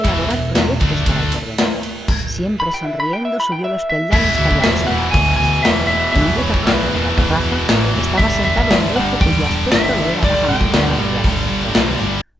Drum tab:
CC |----------------|x---------------|x---------------|----------------|
RD |x-x-x-x-x-x-x-x-|----------------|----------------|----------------|
HH |----------------|----------------|----o---o---o---|o---o---o---o---|
SD |----o-------o---|----------------|----o-------o---|----o-------o---|
BD |o-----o-o-------|o---------------|o--o----o-------|o--o----o-------|

CC |----------------|----------------|
RD |----------------|----------------|
HH |o---o---o---o---|o---o---o---o---|
SD |----o-------o---|----o-------o---|
BD |o--o----o-------|o--o----o-------|